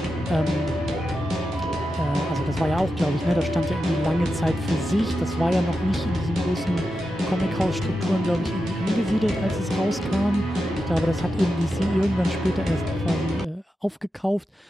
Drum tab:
RD |x-x-x-x-x-x-x-x-|x-x-x-x-x-x-x-x-|x-x-x-x-x-x-x-x-|x-x-x-x-x-x-x-x-|
SD |----o-------o---|----o-------oo--|----o-------o---|----o-------oo--|
BD |o-----o-o-o----o|o-----o-o-o----o|o-----o-o-o----o|o-----o-o-o----o|

RD |x-x-x-x-x-x-x-x-|x-x-x-x-x-x-x-x-|x-x-x-x-x-x-x-x-|x-x-x-x-x-x-x-x-|
SD |----o-------o---|----o-------o---|----o-------o---|----o-------oo--|
BD |o-----o-o-o----o|o-----o-o-o----o|o-----o-o-o----o|o-----o-o-o----o|